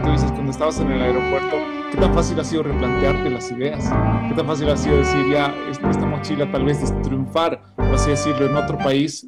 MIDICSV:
0, 0, Header, 1, 5, 480
1, 0, Start_track
1, 0, Key_signature, -2, "minor"
1, 0, Tempo, 485437
1, 33, Time_signature, 4, 2, 24, 8
1, 8797, End_track
2, 0, Start_track
2, 0, Title_t, "Bandoneon"
2, 0, Program_c, 0, 23
2, 7727, Note_on_c, 0, 74, 70
2, 8460, Note_on_c, 0, 77, 76
2, 8462, Note_off_c, 0, 74, 0
2, 8562, Note_off_c, 0, 77, 0
2, 8702, Note_on_c, 0, 79, 91
2, 8750, Note_off_c, 0, 79, 0
2, 8797, End_track
3, 0, Start_track
3, 0, Title_t, "Cello"
3, 0, Program_c, 1, 42
3, 0, Note_on_c, 1, 55, 83
3, 175, Note_on_c, 1, 58, 80
3, 190, Note_off_c, 1, 55, 0
3, 539, Note_on_c, 1, 60, 84
3, 554, Note_off_c, 1, 58, 0
3, 1017, Note_on_c, 1, 66, 94
3, 1031, Note_off_c, 1, 60, 0
3, 1491, Note_on_c, 1, 63, 81
3, 1506, Note_off_c, 1, 66, 0
3, 1611, Note_on_c, 1, 62, 86
3, 1626, Note_off_c, 1, 63, 0
3, 1979, Note_on_c, 1, 60, 83
3, 1994, Note_off_c, 1, 62, 0
3, 2460, Note_on_c, 1, 58, 79
3, 2475, Note_off_c, 1, 60, 0
3, 2596, Note_on_c, 1, 62, 80
3, 2611, Note_off_c, 1, 58, 0
3, 2703, Note_on_c, 1, 66, 92
3, 2718, Note_off_c, 1, 62, 0
3, 3404, Note_off_c, 1, 66, 0
3, 3580, Note_on_c, 1, 58, 62
3, 3638, Note_on_c, 1, 57, 86
3, 3653, Note_off_c, 1, 58, 0
3, 3996, Note_on_c, 1, 58, 89
3, 4011, Note_off_c, 1, 57, 0
3, 4342, Note_on_c, 1, 60, 88
3, 4357, Note_off_c, 1, 58, 0
3, 4807, Note_on_c, 1, 66, 104
3, 4822, Note_off_c, 1, 60, 0
3, 5283, Note_on_c, 1, 62, 88
3, 5298, Note_off_c, 1, 66, 0
3, 5760, Note_off_c, 1, 62, 0
3, 5766, Note_on_c, 1, 55, 86
3, 7420, Note_off_c, 1, 55, 0
3, 7714, Note_on_c, 1, 50, 64
3, 8394, Note_off_c, 1, 50, 0
3, 8443, Note_on_c, 1, 53, 64
3, 8549, Note_off_c, 1, 53, 0
3, 8691, Note_on_c, 1, 55, 77
3, 8741, Note_off_c, 1, 55, 0
3, 8797, End_track
4, 0, Start_track
4, 0, Title_t, "Grand piano"
4, 0, Program_c, 2, 0
4, 31, Note_on_c, 2, 48, 67
4, 31, Note_on_c, 2, 55, 58
4, 32, Note_on_c, 2, 51, 61
4, 33, Note_on_c, 2, 67, 71
4, 36, Note_on_c, 2, 36, 74
4, 36, Note_on_c, 2, 60, 58
4, 234, Note_off_c, 2, 48, 0
4, 234, Note_off_c, 2, 55, 0
4, 235, Note_off_c, 2, 51, 0
4, 235, Note_off_c, 2, 67, 0
4, 236, Note_off_c, 2, 36, 0
4, 237, Note_off_c, 2, 60, 0
4, 751, Note_on_c, 2, 51, 40
4, 753, Note_on_c, 2, 55, 39
4, 754, Note_on_c, 2, 43, 46
4, 755, Note_on_c, 2, 60, 38
4, 756, Note_on_c, 2, 31, 50
4, 757, Note_on_c, 2, 67, 45
4, 954, Note_off_c, 2, 51, 0
4, 956, Note_off_c, 2, 43, 0
4, 956, Note_off_c, 2, 55, 0
4, 957, Note_off_c, 2, 31, 0
4, 957, Note_off_c, 2, 60, 0
4, 957, Note_off_c, 2, 67, 0
4, 990, Note_on_c, 2, 50, 52
4, 995, Note_on_c, 2, 57, 39
4, 996, Note_on_c, 2, 60, 40
4, 998, Note_on_c, 2, 38, 51
4, 1000, Note_on_c, 2, 66, 44
4, 1196, Note_off_c, 2, 50, 0
4, 1197, Note_off_c, 2, 57, 0
4, 1197, Note_off_c, 2, 60, 0
4, 1198, Note_off_c, 2, 38, 0
4, 1200, Note_off_c, 2, 66, 0
4, 1948, Note_on_c, 2, 50, 61
4, 1950, Note_on_c, 2, 31, 72
4, 1951, Note_on_c, 2, 55, 59
4, 1952, Note_on_c, 2, 43, 81
4, 1953, Note_on_c, 2, 67, 69
4, 1954, Note_on_c, 2, 58, 57
4, 2152, Note_off_c, 2, 50, 0
4, 2153, Note_off_c, 2, 31, 0
4, 2154, Note_off_c, 2, 43, 0
4, 2154, Note_off_c, 2, 55, 0
4, 2155, Note_off_c, 2, 58, 0
4, 2155, Note_off_c, 2, 67, 0
4, 2669, Note_on_c, 2, 50, 47
4, 2670, Note_on_c, 2, 38, 50
4, 2673, Note_on_c, 2, 55, 39
4, 2674, Note_on_c, 2, 58, 42
4, 2675, Note_on_c, 2, 67, 50
4, 2871, Note_off_c, 2, 38, 0
4, 2872, Note_off_c, 2, 50, 0
4, 2873, Note_off_c, 2, 55, 0
4, 2874, Note_off_c, 2, 58, 0
4, 2874, Note_off_c, 2, 67, 0
4, 2913, Note_on_c, 2, 48, 45
4, 2915, Note_on_c, 2, 54, 50
4, 2917, Note_on_c, 2, 42, 50
4, 2922, Note_on_c, 2, 57, 41
4, 2923, Note_on_c, 2, 62, 53
4, 3112, Note_off_c, 2, 48, 0
4, 3114, Note_off_c, 2, 42, 0
4, 3116, Note_off_c, 2, 54, 0
4, 3116, Note_off_c, 2, 57, 0
4, 3117, Note_off_c, 2, 62, 0
4, 3693, Note_on_c, 2, 30, 45
4, 3748, Note_on_c, 2, 31, 61
4, 3750, Note_off_c, 2, 30, 0
4, 3807, Note_off_c, 2, 31, 0
4, 3810, Note_on_c, 2, 32, 73
4, 3865, Note_on_c, 2, 48, 70
4, 3868, Note_off_c, 2, 32, 0
4, 3869, Note_on_c, 2, 63, 78
4, 3871, Note_on_c, 2, 33, 81
4, 3871, Note_on_c, 2, 45, 80
4, 3872, Note_on_c, 2, 55, 62
4, 3873, Note_on_c, 2, 57, 67
4, 4066, Note_off_c, 2, 48, 0
4, 4068, Note_off_c, 2, 63, 0
4, 4069, Note_off_c, 2, 33, 0
4, 4069, Note_off_c, 2, 45, 0
4, 4069, Note_off_c, 2, 55, 0
4, 4070, Note_off_c, 2, 57, 0
4, 4582, Note_on_c, 2, 48, 46
4, 4583, Note_on_c, 2, 55, 42
4, 4585, Note_on_c, 2, 27, 54
4, 4585, Note_on_c, 2, 39, 52
4, 4590, Note_on_c, 2, 57, 39
4, 4590, Note_on_c, 2, 63, 46
4, 4783, Note_off_c, 2, 48, 0
4, 4784, Note_off_c, 2, 55, 0
4, 4785, Note_off_c, 2, 27, 0
4, 4785, Note_off_c, 2, 39, 0
4, 4787, Note_off_c, 2, 57, 0
4, 4787, Note_off_c, 2, 63, 0
4, 4815, Note_on_c, 2, 50, 53
4, 4817, Note_on_c, 2, 57, 44
4, 4820, Note_on_c, 2, 38, 58
4, 4820, Note_on_c, 2, 54, 44
4, 4825, Note_on_c, 2, 66, 51
4, 5020, Note_off_c, 2, 57, 0
4, 5021, Note_off_c, 2, 50, 0
4, 5022, Note_off_c, 2, 38, 0
4, 5022, Note_off_c, 2, 54, 0
4, 5024, Note_off_c, 2, 66, 0
4, 5766, Note_on_c, 2, 50, 63
4, 5769, Note_on_c, 2, 55, 57
4, 5770, Note_on_c, 2, 58, 59
4, 5771, Note_on_c, 2, 31, 81
4, 5771, Note_on_c, 2, 43, 75
4, 5778, Note_on_c, 2, 65, 75
4, 5975, Note_off_c, 2, 50, 0
4, 5977, Note_off_c, 2, 55, 0
4, 5977, Note_off_c, 2, 58, 0
4, 5978, Note_off_c, 2, 31, 0
4, 5978, Note_off_c, 2, 43, 0
4, 5981, Note_off_c, 2, 65, 0
4, 6501, Note_on_c, 2, 50, 47
4, 6502, Note_on_c, 2, 55, 42
4, 6504, Note_on_c, 2, 58, 37
4, 6505, Note_on_c, 2, 65, 48
4, 6506, Note_on_c, 2, 38, 50
4, 6704, Note_off_c, 2, 50, 0
4, 6704, Note_off_c, 2, 55, 0
4, 6705, Note_off_c, 2, 58, 0
4, 6706, Note_off_c, 2, 38, 0
4, 6706, Note_off_c, 2, 65, 0
4, 6740, Note_on_c, 2, 31, 52
4, 6741, Note_on_c, 2, 50, 45
4, 6742, Note_on_c, 2, 55, 39
4, 6743, Note_on_c, 2, 58, 41
4, 6744, Note_on_c, 2, 43, 50
4, 6746, Note_on_c, 2, 65, 47
4, 6944, Note_off_c, 2, 31, 0
4, 6944, Note_off_c, 2, 50, 0
4, 6945, Note_off_c, 2, 55, 0
4, 6946, Note_off_c, 2, 43, 0
4, 6946, Note_off_c, 2, 58, 0
4, 6947, Note_off_c, 2, 65, 0
4, 7693, Note_on_c, 2, 50, 58
4, 7697, Note_on_c, 2, 58, 53
4, 7698, Note_on_c, 2, 67, 64
4, 7699, Note_on_c, 2, 55, 54
4, 7701, Note_on_c, 2, 31, 73
4, 7702, Note_on_c, 2, 43, 72
4, 7903, Note_off_c, 2, 50, 0
4, 7905, Note_off_c, 2, 58, 0
4, 7906, Note_off_c, 2, 55, 0
4, 7906, Note_off_c, 2, 67, 0
4, 7908, Note_off_c, 2, 31, 0
4, 7908, Note_off_c, 2, 43, 0
4, 8430, Note_on_c, 2, 50, 43
4, 8431, Note_on_c, 2, 55, 35
4, 8432, Note_on_c, 2, 38, 43
4, 8435, Note_on_c, 2, 67, 42
4, 8436, Note_on_c, 2, 58, 36
4, 8634, Note_off_c, 2, 38, 0
4, 8634, Note_off_c, 2, 50, 0
4, 8634, Note_off_c, 2, 55, 0
4, 8636, Note_off_c, 2, 58, 0
4, 8636, Note_off_c, 2, 67, 0
4, 8797, End_track
5, 0, Start_track
5, 0, Title_t, "Upright bass"
5, 0, Program_c, 3, 32
5, 30, Note_on_c, 3, 36, 88
5, 234, Note_off_c, 3, 36, 0
5, 758, Note_on_c, 3, 31, 62
5, 958, Note_off_c, 3, 31, 0
5, 991, Note_on_c, 3, 38, 56
5, 1195, Note_off_c, 3, 38, 0
5, 1958, Note_on_c, 3, 31, 94
5, 2157, Note_off_c, 3, 31, 0
5, 2676, Note_on_c, 3, 38, 56
5, 2875, Note_off_c, 3, 38, 0
5, 2915, Note_on_c, 3, 30, 57
5, 3113, Note_off_c, 3, 30, 0
5, 3692, Note_on_c, 3, 30, 46
5, 3749, Note_off_c, 3, 30, 0
5, 3755, Note_on_c, 3, 31, 59
5, 3811, Note_off_c, 3, 31, 0
5, 3816, Note_on_c, 3, 32, 71
5, 3871, Note_off_c, 3, 32, 0
5, 3884, Note_on_c, 3, 33, 95
5, 4076, Note_off_c, 3, 33, 0
5, 4595, Note_on_c, 3, 39, 62
5, 4789, Note_off_c, 3, 39, 0
5, 4834, Note_on_c, 3, 38, 58
5, 5029, Note_off_c, 3, 38, 0
5, 5789, Note_on_c, 3, 31, 87
5, 5987, Note_off_c, 3, 31, 0
5, 6497, Note_on_c, 3, 38, 60
5, 6702, Note_off_c, 3, 38, 0
5, 6747, Note_on_c, 3, 31, 52
5, 6947, Note_off_c, 3, 31, 0
5, 7715, Note_on_c, 3, 31, 83
5, 7914, Note_off_c, 3, 31, 0
5, 8429, Note_on_c, 3, 38, 54
5, 8633, Note_off_c, 3, 38, 0
5, 8797, End_track
0, 0, End_of_file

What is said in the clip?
tú dices, cuando estabas en el aeropuerto, ¿qué tan fácil ha sido replantearte las ideas? ¿Qué tan fácil ha sido decir, ya, esta mochila tal vez de triunfar, por así decirlo, en otro país,